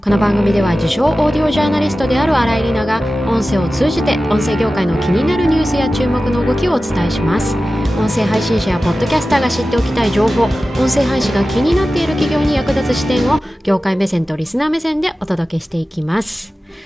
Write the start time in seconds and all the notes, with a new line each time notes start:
0.08 A1 E2 A2 E3 A3 C4 E4 B4
0.32 A3 C4 E4 B4
0.56 A2 E3 A3 C4 E4 B4
0.80 A3 C4 E4 B4
1.05 A1 A3 C4 E4 B4
1.28 A3 C4 E4 B4
1.53 G2 A2 E3 A3 C4 E4 B4
1.77 A3 C4 E4 B4
2.01 C2 C3 E3 G3 C4 E4 C5
2.24 G3 C4 E4 C5
2.49 C3 E3 G3 C4 E4 C5
2.73 G3 C4 E4 C5
2.98 C2 G3 C4 E4 C5
3.22 G3 C4 E4 C5
3.46 C#2 C3 E3 G3 C4 E4 C5
3.72 G3 C4 E4 C5
3.96 D2 D3 A3 D4 F#4 A4
4.21 D4 F#4 A4
4.45 D3 A3 D4 F#4 A4
4.70 D4 F#4 A4
4.93 D2 A3 D4 F#4 A4
5.18 D4 F#4 A4
5.43 A1 D3 A3 D4 F#4 A4
5.66 D4 F#4 A4
5.91 G1 G3 A3 D4 G4 B4
6.15 D4 G4 B4
6.39 G3 A3 D4 G4 B4
6.64 D4 G4 B4
6.89 G1 A3 D4 G4 B4
7.13 D4 G4 B4
7.37 G1 G3 A3 D4 G4 B4
7.61 A1 D4 G4 B4
7.85 A1 E2 A2 E3 A3 C4 E4 A4 B4 E5 B5, kick, closed hi-hat
8.09 A3 C4 E4 B4, closed hi-hat
8.33 A2 E3 A3 C4 E4 B4, snare, closed hi-hat
8.57 A3 C4 E4 B4, kick, snare, closed hi-hat
8.70 kick
8.81 A1 A3 C4 E4 B4, kick, closed hi-hat
9.05 A3 C4 E4 B4, closed hi-hat
9.29 E2 A2 E3 A3 C4 E4 B4, snare, closed hi-hat
9.52 A3 C4 E4 B4, closed hi-hat
9.77 C2 C3 E3 G3 C4 G4 C6, kick, closed hi-hat
10.01 G3 C4 G4, closed hi-hat
10.25 C3 E3 G3 C4 G4, snare, closed hi-hat
10.49 G3 C4 G4, kick, closed hi-hat
10.63 kick
10.73 C2 E3 G3 C4 G4, kick, closed hi-hat
10.96 G3 C4 G4, closed hi-hat
11.21 C2 C3 E3 G3 C4 G4, snare, closed hi-hat
11.45 G3 C4 G4, closed hi-hat
11.69 D2 D3 A3 D4 F#4 A4 D5 F#5 D6, kick, closed hi-hat
11.94 A3 D4 F#4, closed hi-hat
12.18 D3 A3 D4 F#4, snare, closed hi-hat
12.44 A3 D4 F#4, kick, closed hi-hat
12.57 kick
12.67 D2 D3 A3 D4 F#4, kick, closed hi-hat
12.92 A3 D4 F#4, closed hi-hat
13.16 A1 D3 A3 D4 F#4, snare, closed hi-hat